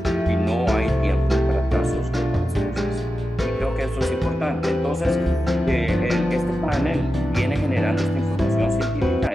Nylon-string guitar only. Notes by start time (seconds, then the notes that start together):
0.05 F3 A3 E4 G4
0.68 A3 E4 G4
0.88 C3
1.31 A3 E4 G4
1.71 B2 A3 D4 F4
2.14 A3 D4 F4
2.55 A#2 G#3 D4 G4
2.76 G#3 D4 G4
3.39 A3 C4 G4 B4
4.01 C4 G4 B4
4.22 E3
4.63 C4 G4 B4
5.05 D3 F3 C4 E4
5.46 F3 C4 E4
5.88 G2 F3 B3 D4
6.09 F3 B3 D4
6.72 C3 E3 B3 D4
7.14 E3 B3 D4
7.56 G2
7.76 E3 B3 D4
8.39 A2 G3 C4 E4
9.01 C4 F#4 B4
9.23 D3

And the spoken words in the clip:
y no hay tiempo para trazos o para excusas. Y creo que eso es importante. Entonces, eh, este panel viene generando esta información científica.